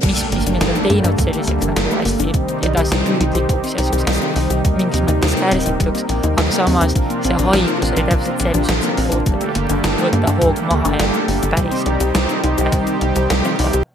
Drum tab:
CC |x---------------|----------------|----------------|----------------|
HH |xxxxxxxxxxxxx-ox|xxxxxxxxxxxxx-ox|xxxxxxxxxxxxx-ox|xxxxxxxxxxxxxxox|
SH |xx-xxx-xxx-xxx-x|xx-xxx-xxx-xxx-x|xx-xxx-xxx-xxx-x|xx-xxx-xxx-xxx-x|
SD |----o-------o---|----o-------o---|----o-------o---|----o-------o---|
BD |o-------o-------|o-------o-------|o-------o-------|o-------o-------|

CC |----------------|----------------|
HH |xxxxxxxxxxxxx-ox|xxxxxxxxxxxxx-ox|
SH |xx-xxx-xxx-xxx-x|xx-xxx-xxx-xxx-x|
SD |----o-------o---|----o-------o---|
BD |o-------o-------|o-------o-------|